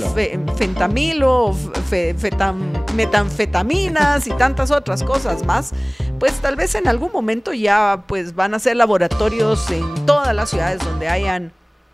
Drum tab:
CC |----------------|----------------|----------------|----------------|
HH |----------------|----------------|----------------|----------------|
CP |----x-------x---|----x-------x---|----x-------x---|----------------|
SD |----o-------o---|----o-------o---|----o-------o---|o---------------|
BD |o--o--o---o-----|o--o--o---o-----|o--o--o---o-----|o---------------|

CC |x---------------|
HH |x-x-x-x-x-xxx-x-|
CP |----x-------x---|
SD |----o-------o---|
BD |o--o------o-----|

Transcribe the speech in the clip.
fentamilo, metanfetaminas y tantas otras cosas más pues tal vez en algún momento ya pues van a ser laboratorios en todas las ciudades donde hayan